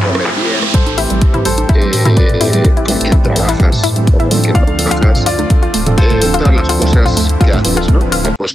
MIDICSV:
0, 0, Header, 1, 8, 480
1, 0, Start_track
1, 0, Key_signature, 0, "minor"
1, 0, Tempo, 476190
1, 747, Time_signature, 4, 2, 24, 8
1, 8425, End_track
2, 0, Start_track
2, 0, Title_t, "Grand piano"
2, 0, Program_c, 0, 0
2, 0, Note_on_c, 0, 69, 85
2, 655, Note_off_c, 0, 69, 0
2, 746, Note_on_c, 0, 69, 72
2, 746, Note_on_c, 0, 72, 91
2, 1375, Note_off_c, 0, 69, 0
2, 1375, Note_off_c, 0, 72, 0
2, 1465, Note_on_c, 0, 72, 90
2, 1466, Note_on_c, 0, 69, 74
2, 2094, Note_off_c, 0, 72, 0
2, 2095, Note_off_c, 0, 69, 0
2, 2187, Note_on_c, 0, 71, 70
2, 2187, Note_on_c, 0, 74, 86
2, 4496, Note_off_c, 0, 71, 0
2, 4496, Note_off_c, 0, 74, 0
2, 4586, Note_on_c, 0, 74, 76
2, 4587, Note_on_c, 0, 77, 95
2, 5215, Note_off_c, 0, 74, 0
2, 5215, Note_off_c, 0, 77, 0
2, 5306, Note_on_c, 0, 65, 74
2, 5306, Note_on_c, 0, 74, 90
2, 5935, Note_off_c, 0, 65, 0
2, 5935, Note_off_c, 0, 74, 0
2, 6026, Note_on_c, 0, 72, 89
2, 6027, Note_on_c, 0, 69, 73
2, 8335, Note_off_c, 0, 69, 0
2, 8335, Note_off_c, 0, 72, 0
2, 8425, End_track
3, 0, Start_track
3, 0, Title_t, "Analog synth pad"
3, 0, Program_c, 1, 89
3, 0, Note_on_c, 1, 53, 77
3, 0, Note_on_c, 1, 57, 71
3, 0, Note_on_c, 1, 60, 71
3, 0, Note_on_c, 1, 64, 72
3, 0, Note_on_c, 1, 67, 84
3, 705, Note_off_c, 1, 67, 0
3, 708, Note_off_c, 1, 53, 0
3, 709, Note_off_c, 1, 57, 0
3, 709, Note_off_c, 1, 60, 0
3, 728, Note_off_c, 1, 64, 0
3, 745, Note_on_c, 1, 55, 73
3, 745, Note_on_c, 1, 57, 71
3, 745, Note_on_c, 1, 60, 73
3, 746, Note_on_c, 1, 52, 77
3, 746, Note_on_c, 1, 67, 87
3, 2647, Note_off_c, 1, 67, 0
3, 2664, Note_on_c, 1, 69, 86
3, 4547, Note_off_c, 1, 55, 0
3, 4548, Note_off_c, 1, 52, 0
3, 4566, Note_off_c, 1, 69, 0
3, 4587, Note_on_c, 1, 50, 80
3, 4587, Note_on_c, 1, 53, 73
3, 4587, Note_on_c, 1, 65, 90
3, 6487, Note_off_c, 1, 65, 0
3, 6505, Note_on_c, 1, 64, 88
3, 8386, Note_off_c, 1, 57, 0
3, 8386, Note_off_c, 1, 60, 0
3, 8388, Note_off_c, 1, 53, 0
3, 8425, Note_off_c, 1, 50, 0
3, 8425, Note_off_c, 1, 64, 0
3, 8425, End_track
4, 0, Start_track
4, 0, Title_t, "Felt piano"
4, 0, Program_c, 2, 0
4, 0, Note_on_c, 2, 53, 72
4, 0, Note_on_c, 2, 57, 68
4, 0, Note_on_c, 2, 62, 67
4, 0, Note_on_c, 2, 67, 82
4, 719, Note_off_c, 2, 53, 0
4, 719, Note_off_c, 2, 57, 0
4, 719, Note_off_c, 2, 62, 0
4, 720, Note_off_c, 2, 67, 0
4, 986, Note_on_c, 2, 52, 85
4, 986, Note_on_c, 2, 60, 76
4, 987, Note_on_c, 2, 57, 77
4, 987, Note_on_c, 2, 67, 94
4, 1322, Note_off_c, 2, 52, 0
4, 1322, Note_off_c, 2, 57, 0
4, 1322, Note_off_c, 2, 60, 0
4, 1322, Note_off_c, 2, 67, 0
4, 1352, Note_on_c, 2, 52, 69
4, 1352, Note_on_c, 2, 57, 66
4, 1352, Note_on_c, 2, 60, 68
4, 1352, Note_on_c, 2, 67, 80
4, 1434, Note_off_c, 2, 52, 0
4, 1434, Note_off_c, 2, 57, 0
4, 1434, Note_off_c, 2, 60, 0
4, 1434, Note_off_c, 2, 67, 0
4, 1706, Note_on_c, 2, 57, 81
4, 1706, Note_on_c, 2, 60, 80
4, 1706, Note_on_c, 2, 67, 98
4, 1707, Note_on_c, 2, 52, 88
4, 1796, Note_off_c, 2, 57, 0
4, 1796, Note_off_c, 2, 60, 0
4, 1796, Note_off_c, 2, 67, 0
4, 1797, Note_off_c, 2, 52, 0
4, 2072, Note_on_c, 2, 52, 86
4, 2072, Note_on_c, 2, 57, 82
4, 2072, Note_on_c, 2, 60, 81
4, 2072, Note_on_c, 2, 67, 96
4, 2154, Note_off_c, 2, 52, 0
4, 2154, Note_off_c, 2, 57, 0
4, 2154, Note_off_c, 2, 60, 0
4, 2154, Note_off_c, 2, 67, 0
4, 2426, Note_on_c, 2, 52, 85
4, 2426, Note_on_c, 2, 57, 79
4, 2426, Note_on_c, 2, 60, 79
4, 2426, Note_on_c, 2, 67, 97
4, 2879, Note_off_c, 2, 52, 0
4, 2879, Note_off_c, 2, 57, 0
4, 2879, Note_off_c, 2, 60, 0
4, 2879, Note_off_c, 2, 67, 0
4, 2906, Note_on_c, 2, 52, 82
4, 2906, Note_on_c, 2, 60, 78
4, 2906, Note_on_c, 2, 67, 92
4, 2907, Note_on_c, 2, 57, 77
4, 3242, Note_off_c, 2, 52, 0
4, 3242, Note_off_c, 2, 57, 0
4, 3242, Note_off_c, 2, 60, 0
4, 3242, Note_off_c, 2, 67, 0
4, 3272, Note_on_c, 2, 52, 72
4, 3272, Note_on_c, 2, 57, 66
4, 3272, Note_on_c, 2, 60, 66
4, 3272, Note_on_c, 2, 67, 82
4, 3354, Note_off_c, 2, 52, 0
4, 3354, Note_off_c, 2, 57, 0
4, 3354, Note_off_c, 2, 60, 0
4, 3354, Note_off_c, 2, 67, 0
4, 3627, Note_on_c, 2, 52, 88
4, 3627, Note_on_c, 2, 57, 82
4, 3627, Note_on_c, 2, 60, 81
4, 3627, Note_on_c, 2, 67, 96
4, 3716, Note_off_c, 2, 52, 0
4, 3716, Note_off_c, 2, 57, 0
4, 3716, Note_off_c, 2, 60, 0
4, 3717, Note_off_c, 2, 67, 0
4, 3992, Note_on_c, 2, 52, 90
4, 3992, Note_on_c, 2, 57, 81
4, 3992, Note_on_c, 2, 60, 80
4, 3992, Note_on_c, 2, 67, 94
4, 4074, Note_off_c, 2, 52, 0
4, 4074, Note_off_c, 2, 57, 0
4, 4074, Note_off_c, 2, 60, 0
4, 4074, Note_off_c, 2, 67, 0
4, 4346, Note_on_c, 2, 53, 89
4, 4346, Note_on_c, 2, 60, 79
4, 4346, Note_on_c, 2, 62, 79
4, 4346, Note_on_c, 2, 69, 95
4, 4799, Note_off_c, 2, 53, 0
4, 4799, Note_off_c, 2, 60, 0
4, 4799, Note_off_c, 2, 62, 0
4, 4799, Note_off_c, 2, 69, 0
4, 4825, Note_on_c, 2, 69, 93
4, 4826, Note_on_c, 2, 53, 86
4, 4826, Note_on_c, 2, 60, 76
4, 4826, Note_on_c, 2, 62, 79
4, 5161, Note_off_c, 2, 69, 0
4, 5162, Note_off_c, 2, 53, 0
4, 5162, Note_off_c, 2, 60, 0
4, 5162, Note_off_c, 2, 62, 0
4, 5192, Note_on_c, 2, 53, 76
4, 5192, Note_on_c, 2, 60, 69
4, 5193, Note_on_c, 2, 62, 66
4, 5193, Note_on_c, 2, 69, 81
4, 5274, Note_off_c, 2, 53, 0
4, 5274, Note_off_c, 2, 60, 0
4, 5274, Note_off_c, 2, 62, 0
4, 5274, Note_off_c, 2, 69, 0
4, 5546, Note_on_c, 2, 62, 82
4, 5547, Note_on_c, 2, 53, 90
4, 5547, Note_on_c, 2, 60, 81
4, 5547, Note_on_c, 2, 69, 100
4, 5636, Note_off_c, 2, 53, 0
4, 5636, Note_off_c, 2, 60, 0
4, 5636, Note_off_c, 2, 62, 0
4, 5637, Note_off_c, 2, 69, 0
4, 5913, Note_on_c, 2, 53, 91
4, 5913, Note_on_c, 2, 60, 82
4, 5913, Note_on_c, 2, 62, 80
4, 5914, Note_on_c, 2, 69, 96
4, 5994, Note_off_c, 2, 53, 0
4, 5994, Note_off_c, 2, 60, 0
4, 5994, Note_off_c, 2, 62, 0
4, 5994, Note_off_c, 2, 69, 0
4, 6267, Note_on_c, 2, 62, 79
4, 6267, Note_on_c, 2, 69, 97
4, 6268, Note_on_c, 2, 53, 85
4, 6268, Note_on_c, 2, 60, 82
4, 6720, Note_off_c, 2, 53, 0
4, 6720, Note_off_c, 2, 60, 0
4, 6720, Note_off_c, 2, 62, 0
4, 6720, Note_off_c, 2, 69, 0
4, 6747, Note_on_c, 2, 53, 85
4, 6747, Note_on_c, 2, 60, 78
4, 6747, Note_on_c, 2, 62, 80
4, 6747, Note_on_c, 2, 69, 96
4, 7082, Note_off_c, 2, 53, 0
4, 7083, Note_off_c, 2, 60, 0
4, 7083, Note_off_c, 2, 62, 0
4, 7083, Note_off_c, 2, 69, 0
4, 7112, Note_on_c, 2, 53, 76
4, 7112, Note_on_c, 2, 60, 68
4, 7112, Note_on_c, 2, 62, 66
4, 7112, Note_on_c, 2, 69, 82
4, 7194, Note_off_c, 2, 53, 0
4, 7194, Note_off_c, 2, 60, 0
4, 7194, Note_off_c, 2, 62, 0
4, 7194, Note_off_c, 2, 69, 0
4, 7466, Note_on_c, 2, 53, 90
4, 7466, Note_on_c, 2, 69, 98
4, 7467, Note_on_c, 2, 60, 83
4, 7467, Note_on_c, 2, 62, 84
4, 7556, Note_off_c, 2, 53, 0
4, 7556, Note_off_c, 2, 62, 0
4, 7556, Note_off_c, 2, 69, 0
4, 7557, Note_off_c, 2, 60, 0
4, 7706, Note_on_c, 2, 60, 76
4, 7707, Note_on_c, 2, 53, 81
4, 7707, Note_on_c, 2, 62, 77
4, 7707, Note_on_c, 2, 71, 91
4, 7813, Note_off_c, 2, 60, 0
4, 7813, Note_off_c, 2, 71, 0
4, 7814, Note_off_c, 2, 53, 0
4, 7814, Note_off_c, 2, 62, 0
4, 7833, Note_on_c, 2, 53, 82
4, 7833, Note_on_c, 2, 60, 79
4, 7833, Note_on_c, 2, 62, 78
4, 7833, Note_on_c, 2, 69, 95
4, 7914, Note_off_c, 2, 53, 0
4, 7914, Note_off_c, 2, 60, 0
4, 7914, Note_off_c, 2, 62, 0
4, 7914, Note_off_c, 2, 69, 0
4, 8072, Note_on_c, 2, 62, 84
4, 8072, Note_on_c, 2, 71, 103
4, 8073, Note_on_c, 2, 53, 92
4, 8073, Note_on_c, 2, 60, 85
4, 8204, Note_off_c, 2, 62, 0
4, 8204, Note_off_c, 2, 71, 0
4, 8205, Note_off_c, 2, 53, 0
4, 8205, Note_off_c, 2, 60, 0
4, 8425, End_track
5, 0, Start_track
5, 0, Title_t, "Synth pluck"
5, 0, Program_c, 3, 84
5, 745, Note_on_c, 3, 55, 79
5, 812, Note_off_c, 3, 55, 0
5, 985, Note_on_c, 3, 64, 101
5, 1025, Note_off_c, 3, 64, 0
5, 1112, Note_on_c, 3, 55, 77
5, 1172, Note_off_c, 3, 55, 0
5, 1350, Note_on_c, 3, 64, 100
5, 1387, Note_off_c, 3, 64, 0
5, 1465, Note_on_c, 3, 55, 76
5, 1532, Note_off_c, 3, 55, 0
5, 1704, Note_on_c, 3, 64, 102
5, 1745, Note_off_c, 3, 64, 0
5, 1831, Note_on_c, 3, 55, 74
5, 1891, Note_off_c, 3, 55, 0
5, 2070, Note_on_c, 3, 64, 96
5, 2107, Note_off_c, 3, 64, 0
5, 2184, Note_on_c, 3, 55, 80
5, 2251, Note_off_c, 3, 55, 0
5, 2425, Note_on_c, 3, 64, 99
5, 2465, Note_off_c, 3, 64, 0
5, 2551, Note_on_c, 3, 55, 75
5, 2612, Note_off_c, 3, 55, 0
5, 2791, Note_on_c, 3, 64, 95
5, 2828, Note_off_c, 3, 64, 0
5, 2904, Note_on_c, 3, 55, 73
5, 2971, Note_off_c, 3, 55, 0
5, 3144, Note_on_c, 3, 64, 98
5, 3185, Note_off_c, 3, 64, 0
5, 3271, Note_on_c, 3, 55, 76
5, 3332, Note_off_c, 3, 55, 0
5, 3510, Note_on_c, 3, 64, 98
5, 3547, Note_off_c, 3, 64, 0
5, 3626, Note_on_c, 3, 55, 81
5, 3692, Note_off_c, 3, 55, 0
5, 3865, Note_on_c, 3, 64, 101
5, 3905, Note_off_c, 3, 64, 0
5, 3990, Note_on_c, 3, 55, 74
5, 4051, Note_off_c, 3, 55, 0
5, 4230, Note_on_c, 3, 64, 101
5, 4267, Note_off_c, 3, 64, 0
5, 4344, Note_on_c, 3, 55, 73
5, 4411, Note_off_c, 3, 55, 0
5, 4584, Note_on_c, 3, 65, 100
5, 4625, Note_off_c, 3, 65, 0
5, 4710, Note_on_c, 3, 57, 74
5, 4771, Note_off_c, 3, 57, 0
5, 4950, Note_on_c, 3, 65, 103
5, 4987, Note_off_c, 3, 65, 0
5, 5063, Note_on_c, 3, 57, 80
5, 5131, Note_off_c, 3, 57, 0
5, 5304, Note_on_c, 3, 65, 100
5, 5345, Note_off_c, 3, 65, 0
5, 5430, Note_on_c, 3, 57, 75
5, 5491, Note_off_c, 3, 57, 0
5, 5670, Note_on_c, 3, 65, 100
5, 5707, Note_off_c, 3, 65, 0
5, 5785, Note_on_c, 3, 57, 76
5, 5851, Note_off_c, 3, 57, 0
5, 6024, Note_on_c, 3, 65, 99
5, 6065, Note_off_c, 3, 65, 0
5, 6151, Note_on_c, 3, 57, 76
5, 6211, Note_off_c, 3, 57, 0
5, 6390, Note_on_c, 3, 65, 97
5, 6427, Note_off_c, 3, 65, 0
5, 6505, Note_on_c, 3, 57, 81
5, 6572, Note_off_c, 3, 57, 0
5, 6745, Note_on_c, 3, 65, 101
5, 6785, Note_off_c, 3, 65, 0
5, 6871, Note_on_c, 3, 57, 78
5, 6931, Note_off_c, 3, 57, 0
5, 7110, Note_on_c, 3, 65, 99
5, 7147, Note_off_c, 3, 65, 0
5, 7225, Note_on_c, 3, 57, 76
5, 7292, Note_off_c, 3, 57, 0
5, 7464, Note_on_c, 3, 65, 103
5, 7505, Note_off_c, 3, 65, 0
5, 7591, Note_on_c, 3, 57, 73
5, 7652, Note_off_c, 3, 57, 0
5, 7832, Note_on_c, 3, 65, 99
5, 7868, Note_off_c, 3, 65, 0
5, 7944, Note_on_c, 3, 57, 82
5, 8011, Note_off_c, 3, 57, 0
5, 8185, Note_on_c, 3, 65, 97
5, 8225, Note_off_c, 3, 65, 0
5, 8311, Note_on_c, 3, 57, 75
5, 8371, Note_off_c, 3, 57, 0
5, 8425, End_track
6, 0, Start_track
6, 0, Title_t, "Detuned saw bass"
6, 0, Program_c, 4, 39
6, 746, Note_on_c, 4, 33, 94
6, 1069, Note_off_c, 4, 33, 0
6, 1112, Note_on_c, 4, 33, 82
6, 1427, Note_off_c, 4, 33, 0
6, 1466, Note_on_c, 4, 33, 77
6, 1657, Note_off_c, 4, 33, 0
6, 1706, Note_on_c, 4, 33, 88
6, 1897, Note_off_c, 4, 33, 0
6, 1947, Note_on_c, 4, 45, 98
6, 2269, Note_off_c, 4, 45, 0
6, 2313, Note_on_c, 4, 45, 95
6, 2627, Note_off_c, 4, 45, 0
6, 2666, Note_on_c, 4, 33, 96
6, 2989, Note_off_c, 4, 33, 0
6, 3032, Note_on_c, 4, 33, 82
6, 3347, Note_off_c, 4, 33, 0
6, 3387, Note_on_c, 4, 33, 77
6, 3577, Note_off_c, 4, 33, 0
6, 3626, Note_on_c, 4, 33, 87
6, 3817, Note_off_c, 4, 33, 0
6, 3867, Note_on_c, 4, 45, 102
6, 4189, Note_off_c, 4, 45, 0
6, 4232, Note_on_c, 4, 45, 95
6, 4547, Note_off_c, 4, 45, 0
6, 4586, Note_on_c, 4, 38, 98
6, 4909, Note_off_c, 4, 38, 0
6, 4953, Note_on_c, 4, 38, 85
6, 5268, Note_off_c, 4, 38, 0
6, 5307, Note_on_c, 4, 38, 79
6, 5497, Note_off_c, 4, 38, 0
6, 5546, Note_on_c, 4, 38, 89
6, 5737, Note_off_c, 4, 38, 0
6, 5785, Note_on_c, 4, 26, 100
6, 6108, Note_off_c, 4, 26, 0
6, 6152, Note_on_c, 4, 26, 96
6, 6467, Note_off_c, 4, 26, 0
6, 6506, Note_on_c, 4, 38, 96
6, 6829, Note_off_c, 4, 38, 0
6, 6872, Note_on_c, 4, 38, 84
6, 7187, Note_off_c, 4, 38, 0
6, 7226, Note_on_c, 4, 38, 78
6, 7417, Note_off_c, 4, 38, 0
6, 7466, Note_on_c, 4, 38, 89
6, 7657, Note_off_c, 4, 38, 0
6, 7707, Note_on_c, 4, 26, 103
6, 8029, Note_off_c, 4, 26, 0
6, 8072, Note_on_c, 4, 26, 95
6, 8387, Note_off_c, 4, 26, 0
6, 8425, End_track
7, 0, Start_track
7, 0, Title_t, "Riser"
7, 0, Program_c, 5, 103
7, 0, Note_on_c, 5, 60, 72
7, 747, Note_off_c, 5, 60, 0
7, 8425, End_track
8, 0, Start_track
8, 0, Title_t, "Drums"
8, 24, Note_on_c, 9, 39, 58
8, 124, Note_off_c, 9, 39, 0
8, 152, Note_on_c, 9, 37, 76
8, 252, Note_off_c, 9, 37, 0
8, 264, Note_on_c, 9, 39, 108
8, 364, Note_off_c, 9, 39, 0
8, 632, Note_on_c, 9, 37, 37
8, 733, Note_off_c, 9, 37, 0
8, 746, Note_on_c, 9, 36, 110
8, 746, Note_on_c, 9, 42, 51
8, 847, Note_off_c, 9, 36, 0
8, 847, Note_off_c, 9, 42, 0
8, 872, Note_on_c, 9, 42, 26
8, 872, Note_on_c, 9, 63, 82
8, 972, Note_off_c, 9, 63, 0
8, 973, Note_off_c, 9, 42, 0
8, 986, Note_on_c, 9, 46, 96
8, 1087, Note_off_c, 9, 46, 0
8, 1111, Note_on_c, 9, 42, 51
8, 1212, Note_off_c, 9, 42, 0
8, 1225, Note_on_c, 9, 42, 53
8, 1226, Note_on_c, 9, 36, 110
8, 1326, Note_off_c, 9, 42, 0
8, 1327, Note_off_c, 9, 36, 0
8, 1351, Note_on_c, 9, 42, 26
8, 1352, Note_on_c, 9, 45, 73
8, 1452, Note_off_c, 9, 42, 0
8, 1453, Note_off_c, 9, 45, 0
8, 1464, Note_on_c, 9, 46, 98
8, 1565, Note_off_c, 9, 46, 0
8, 1591, Note_on_c, 9, 42, 52
8, 1592, Note_on_c, 9, 63, 80
8, 1692, Note_off_c, 9, 42, 0
8, 1693, Note_off_c, 9, 63, 0
8, 1704, Note_on_c, 9, 42, 51
8, 1706, Note_on_c, 9, 36, 115
8, 1805, Note_off_c, 9, 42, 0
8, 1807, Note_off_c, 9, 36, 0
8, 1831, Note_on_c, 9, 42, 27
8, 1932, Note_off_c, 9, 42, 0
8, 1945, Note_on_c, 9, 46, 101
8, 2046, Note_off_c, 9, 46, 0
8, 2071, Note_on_c, 9, 42, 50
8, 2072, Note_on_c, 9, 45, 84
8, 2172, Note_off_c, 9, 42, 0
8, 2173, Note_off_c, 9, 45, 0
8, 2186, Note_on_c, 9, 36, 112
8, 2186, Note_on_c, 9, 42, 52
8, 2286, Note_off_c, 9, 42, 0
8, 2287, Note_off_c, 9, 36, 0
8, 2312, Note_on_c, 9, 42, 26
8, 2312, Note_on_c, 9, 45, 74
8, 2413, Note_off_c, 9, 42, 0
8, 2413, Note_off_c, 9, 45, 0
8, 2426, Note_on_c, 9, 46, 97
8, 2527, Note_off_c, 9, 46, 0
8, 2552, Note_on_c, 9, 42, 52
8, 2653, Note_off_c, 9, 42, 0
8, 2666, Note_on_c, 9, 36, 116
8, 2667, Note_on_c, 9, 42, 51
8, 2767, Note_off_c, 9, 36, 0
8, 2767, Note_off_c, 9, 42, 0
8, 2792, Note_on_c, 9, 42, 25
8, 2893, Note_off_c, 9, 42, 0
8, 2906, Note_on_c, 9, 46, 104
8, 3006, Note_off_c, 9, 46, 0
8, 3033, Note_on_c, 9, 42, 50
8, 3134, Note_off_c, 9, 42, 0
8, 3146, Note_on_c, 9, 36, 117
8, 3147, Note_on_c, 9, 42, 51
8, 3247, Note_off_c, 9, 36, 0
8, 3248, Note_off_c, 9, 42, 0
8, 3271, Note_on_c, 9, 45, 78
8, 3273, Note_on_c, 9, 42, 26
8, 3372, Note_off_c, 9, 45, 0
8, 3374, Note_off_c, 9, 42, 0
8, 3387, Note_on_c, 9, 46, 104
8, 3488, Note_off_c, 9, 46, 0
8, 3514, Note_on_c, 9, 42, 52
8, 3615, Note_off_c, 9, 42, 0
8, 3626, Note_on_c, 9, 36, 118
8, 3627, Note_on_c, 9, 42, 51
8, 3727, Note_off_c, 9, 36, 0
8, 3728, Note_off_c, 9, 42, 0
8, 3752, Note_on_c, 9, 45, 88
8, 3753, Note_on_c, 9, 42, 26
8, 3853, Note_off_c, 9, 45, 0
8, 3854, Note_off_c, 9, 42, 0
8, 3867, Note_on_c, 9, 46, 102
8, 3967, Note_off_c, 9, 46, 0
8, 3993, Note_on_c, 9, 42, 50
8, 4093, Note_off_c, 9, 42, 0
8, 4106, Note_on_c, 9, 36, 117
8, 4106, Note_on_c, 9, 42, 51
8, 4207, Note_off_c, 9, 36, 0
8, 4207, Note_off_c, 9, 42, 0
8, 4233, Note_on_c, 9, 42, 26
8, 4333, Note_off_c, 9, 42, 0
8, 4346, Note_on_c, 9, 46, 103
8, 4446, Note_off_c, 9, 46, 0
8, 4472, Note_on_c, 9, 42, 51
8, 4573, Note_off_c, 9, 42, 0
8, 4586, Note_on_c, 9, 36, 117
8, 4587, Note_on_c, 9, 42, 51
8, 4687, Note_off_c, 9, 36, 0
8, 4687, Note_off_c, 9, 42, 0
8, 4711, Note_on_c, 9, 63, 78
8, 4712, Note_on_c, 9, 42, 25
8, 4812, Note_off_c, 9, 63, 0
8, 4813, Note_off_c, 9, 42, 0
8, 4826, Note_on_c, 9, 46, 102
8, 4927, Note_off_c, 9, 46, 0
8, 4952, Note_on_c, 9, 42, 48
8, 5053, Note_off_c, 9, 42, 0
8, 5066, Note_on_c, 9, 36, 122
8, 5066, Note_on_c, 9, 42, 49
8, 5167, Note_off_c, 9, 36, 0
8, 5167, Note_off_c, 9, 42, 0
8, 5191, Note_on_c, 9, 42, 25
8, 5191, Note_on_c, 9, 45, 79
8, 5292, Note_off_c, 9, 42, 0
8, 5292, Note_off_c, 9, 45, 0
8, 5305, Note_on_c, 9, 46, 109
8, 5406, Note_off_c, 9, 46, 0
8, 5431, Note_on_c, 9, 42, 50
8, 5431, Note_on_c, 9, 63, 77
8, 5532, Note_off_c, 9, 42, 0
8, 5532, Note_off_c, 9, 63, 0
8, 5545, Note_on_c, 9, 42, 49
8, 5546, Note_on_c, 9, 36, 122
8, 5646, Note_off_c, 9, 42, 0
8, 5647, Note_off_c, 9, 36, 0
8, 5671, Note_on_c, 9, 42, 25
8, 5772, Note_off_c, 9, 42, 0
8, 5785, Note_on_c, 9, 46, 105
8, 5886, Note_off_c, 9, 46, 0
8, 5911, Note_on_c, 9, 45, 94
8, 5912, Note_on_c, 9, 42, 49
8, 6012, Note_off_c, 9, 45, 0
8, 6013, Note_off_c, 9, 42, 0
8, 6025, Note_on_c, 9, 42, 48
8, 6026, Note_on_c, 9, 36, 121
8, 6126, Note_off_c, 9, 42, 0
8, 6127, Note_off_c, 9, 36, 0
8, 6151, Note_on_c, 9, 42, 24
8, 6151, Note_on_c, 9, 45, 80
8, 6252, Note_off_c, 9, 42, 0
8, 6252, Note_off_c, 9, 45, 0
8, 6265, Note_on_c, 9, 46, 102
8, 6366, Note_off_c, 9, 46, 0
8, 6392, Note_on_c, 9, 42, 51
8, 6492, Note_off_c, 9, 42, 0
8, 6505, Note_on_c, 9, 42, 48
8, 6506, Note_on_c, 9, 36, 115
8, 6606, Note_off_c, 9, 42, 0
8, 6607, Note_off_c, 9, 36, 0
8, 6631, Note_on_c, 9, 42, 24
8, 6732, Note_off_c, 9, 42, 0
8, 6746, Note_on_c, 9, 46, 101
8, 6847, Note_off_c, 9, 46, 0
8, 6872, Note_on_c, 9, 42, 50
8, 6973, Note_off_c, 9, 42, 0
8, 6986, Note_on_c, 9, 36, 118
8, 6986, Note_on_c, 9, 42, 49
8, 7087, Note_off_c, 9, 36, 0
8, 7087, Note_off_c, 9, 42, 0
8, 7111, Note_on_c, 9, 45, 78
8, 7113, Note_on_c, 9, 42, 24
8, 7212, Note_off_c, 9, 45, 0
8, 7214, Note_off_c, 9, 42, 0
8, 7227, Note_on_c, 9, 46, 110
8, 7328, Note_off_c, 9, 46, 0
8, 7352, Note_on_c, 9, 42, 48
8, 7453, Note_off_c, 9, 42, 0
8, 7466, Note_on_c, 9, 36, 122
8, 7467, Note_on_c, 9, 42, 49
8, 7567, Note_off_c, 9, 36, 0
8, 7568, Note_off_c, 9, 42, 0
8, 7592, Note_on_c, 9, 45, 91
8, 7593, Note_on_c, 9, 42, 25
8, 7693, Note_off_c, 9, 45, 0
8, 7694, Note_off_c, 9, 42, 0
8, 7707, Note_on_c, 9, 46, 105
8, 7808, Note_off_c, 9, 46, 0
8, 7833, Note_on_c, 9, 42, 49
8, 7933, Note_off_c, 9, 42, 0
8, 7946, Note_on_c, 9, 36, 122
8, 7947, Note_on_c, 9, 42, 48
8, 8046, Note_off_c, 9, 36, 0
8, 8048, Note_off_c, 9, 42, 0
8, 8073, Note_on_c, 9, 42, 24
8, 8174, Note_off_c, 9, 42, 0
8, 8187, Note_on_c, 9, 46, 104
8, 8288, Note_off_c, 9, 46, 0
8, 8313, Note_on_c, 9, 42, 50
8, 8414, Note_off_c, 9, 42, 0
8, 8425, End_track
0, 0, End_of_file